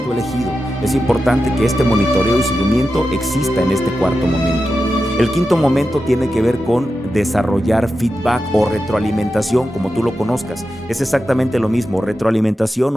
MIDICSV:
0, 0, Header, 1, 6, 480
1, 0, Start_track
1, 0, Key_signature, 0, "major"
1, 0, Tempo, 950872
1, 57, Time_signature, 6, 3, 24, 8
1, 1020, Tempo, 894188
1, 1500, Tempo, 864553
1, 4380, Tempo, 940439
1, 5340, Tempo, 985222
1, 6442, End_track
2, 0, Start_track
2, 0, Title_t, "Violin section"
2, 0, Program_c, 0, 48
2, 55, Note_on_c, 0, 79, 90
2, 535, Note_off_c, 0, 79, 0
2, 544, Note_on_c, 0, 80, 91
2, 786, Note_on_c, 0, 86, 122
2, 791, Note_off_c, 0, 80, 0
2, 1483, Note_off_c, 0, 86, 0
2, 1499, Note_on_c, 0, 84, 96
2, 2217, Note_on_c, 0, 88, 106
2, 2224, Note_off_c, 0, 84, 0
2, 2460, Note_off_c, 0, 88, 0
2, 2461, Note_on_c, 0, 86, 107
2, 2946, Note_on_c, 0, 84, 83
2, 2950, Note_off_c, 0, 86, 0
2, 3183, Note_off_c, 0, 84, 0
2, 3191, Note_on_c, 0, 83, 72
2, 3658, Note_off_c, 0, 83, 0
2, 4374, Note_on_c, 0, 81, 88
2, 4833, Note_off_c, 0, 81, 0
2, 4850, Note_on_c, 0, 79, 77
2, 5093, Note_on_c, 0, 77, 66
2, 5095, Note_off_c, 0, 79, 0
2, 5570, Note_on_c, 0, 80, 58
2, 5573, Note_off_c, 0, 77, 0
2, 5809, Note_off_c, 0, 80, 0
2, 5809, Note_on_c, 0, 76, 49
2, 6442, Note_off_c, 0, 76, 0
2, 6442, End_track
3, 0, Start_track
3, 0, Title_t, "Violin section"
3, 0, Program_c, 1, 48
3, 0, Note_on_c, 1, 72, 77
3, 51, Note_on_c, 1, 67, 80
3, 55, Note_off_c, 1, 72, 0
3, 533, Note_off_c, 1, 67, 0
3, 540, Note_on_c, 1, 68, 79
3, 784, Note_on_c, 1, 74, 105
3, 789, Note_off_c, 1, 68, 0
3, 1496, Note_off_c, 1, 74, 0
3, 1502, Note_on_c, 1, 72, 82
3, 2212, Note_off_c, 1, 72, 0
3, 2218, Note_on_c, 1, 76, 91
3, 2460, Note_off_c, 1, 76, 0
3, 2471, Note_on_c, 1, 74, 90
3, 2945, Note_off_c, 1, 74, 0
3, 2953, Note_on_c, 1, 72, 75
3, 3185, Note_on_c, 1, 71, 67
3, 3192, Note_off_c, 1, 72, 0
3, 3646, Note_off_c, 1, 71, 0
3, 4384, Note_on_c, 1, 69, 74
3, 4838, Note_off_c, 1, 69, 0
3, 4854, Note_on_c, 1, 67, 55
3, 5092, Note_off_c, 1, 67, 0
3, 5093, Note_on_c, 1, 65, 58
3, 5573, Note_off_c, 1, 65, 0
3, 5585, Note_on_c, 1, 68, 55
3, 5822, Note_off_c, 1, 68, 0
3, 5823, Note_on_c, 1, 64, 46
3, 6442, Note_off_c, 1, 64, 0
3, 6442, End_track
4, 0, Start_track
4, 0, Title_t, "Viola section"
4, 0, Program_c, 2, 48
4, 53, Note_on_c, 2, 63, 77
4, 55, Note_on_c, 2, 60, 73
4, 1477, Note_off_c, 2, 63, 0
4, 1478, Note_off_c, 2, 60, 0
4, 1495, Note_on_c, 2, 64, 70
4, 1497, Note_on_c, 2, 55, 74
4, 1727, Note_off_c, 2, 64, 0
4, 1747, Note_on_c, 2, 67, 82
4, 1984, Note_on_c, 2, 65, 82
4, 1988, Note_off_c, 2, 67, 0
4, 2201, Note_off_c, 2, 55, 0
4, 2220, Note_on_c, 2, 64, 74
4, 2221, Note_on_c, 2, 57, 74
4, 2223, Note_off_c, 2, 65, 0
4, 2946, Note_off_c, 2, 64, 0
4, 2949, Note_off_c, 2, 57, 0
4, 2949, Note_on_c, 2, 55, 68
4, 2953, Note_on_c, 2, 64, 67
4, 3643, Note_off_c, 2, 55, 0
4, 3645, Note_off_c, 2, 64, 0
4, 3658, Note_on_c, 2, 59, 67
4, 3660, Note_on_c, 2, 62, 69
4, 3889, Note_on_c, 2, 60, 70
4, 3893, Note_off_c, 2, 62, 0
4, 4121, Note_off_c, 2, 60, 0
4, 4128, Note_on_c, 2, 60, 58
4, 4366, Note_off_c, 2, 59, 0
4, 4373, Note_off_c, 2, 60, 0
4, 4381, Note_on_c, 2, 57, 58
4, 4381, Note_on_c, 2, 62, 56
4, 5097, Note_on_c, 2, 56, 55
4, 5099, Note_off_c, 2, 57, 0
4, 5099, Note_off_c, 2, 62, 0
4, 5099, Note_on_c, 2, 60, 49
4, 5803, Note_off_c, 2, 60, 0
4, 5816, Note_off_c, 2, 56, 0
4, 5818, Note_on_c, 2, 55, 42
4, 5820, Note_on_c, 2, 60, 45
4, 6442, Note_off_c, 2, 55, 0
4, 6442, Note_off_c, 2, 60, 0
4, 6442, End_track
5, 0, Start_track
5, 0, Title_t, "Cello section"
5, 0, Program_c, 3, 48
5, 0, Note_on_c, 3, 50, 70
5, 58, Note_off_c, 3, 50, 0
5, 60, Note_on_c, 3, 48, 88
5, 1492, Note_off_c, 3, 48, 0
5, 1499, Note_on_c, 3, 48, 85
5, 2929, Note_off_c, 3, 48, 0
5, 2951, Note_on_c, 3, 40, 74
5, 4357, Note_off_c, 3, 40, 0
5, 4379, Note_on_c, 3, 41, 63
5, 5090, Note_off_c, 3, 41, 0
5, 5096, Note_on_c, 3, 41, 52
5, 5802, Note_off_c, 3, 41, 0
5, 5815, Note_on_c, 3, 43, 48
5, 6442, Note_off_c, 3, 43, 0
5, 6442, End_track
6, 0, Start_track
6, 0, Title_t, "Double bass section"
6, 0, Program_c, 4, 48
6, 0, Note_on_c, 4, 38, 76
6, 57, Note_off_c, 4, 38, 0
6, 59, Note_on_c, 4, 36, 83
6, 1498, Note_off_c, 4, 36, 0
6, 1505, Note_on_c, 4, 36, 75
6, 2932, Note_off_c, 4, 36, 0
6, 2950, Note_on_c, 4, 28, 65
6, 4357, Note_off_c, 4, 28, 0
6, 4376, Note_on_c, 4, 29, 57
6, 5090, Note_off_c, 4, 29, 0
6, 5096, Note_on_c, 4, 29, 54
6, 5802, Note_off_c, 4, 29, 0
6, 5818, Note_on_c, 4, 31, 45
6, 6442, Note_off_c, 4, 31, 0
6, 6442, End_track
0, 0, End_of_file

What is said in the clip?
tú elegido. Es importante que este monitoreo y seguimiento exista en este cuarto momento. El quinto momento tiene que ver con desarrollar feedback o retroalimentación, como tú lo conozcas. Es exactamente lo mismo, retroalimentación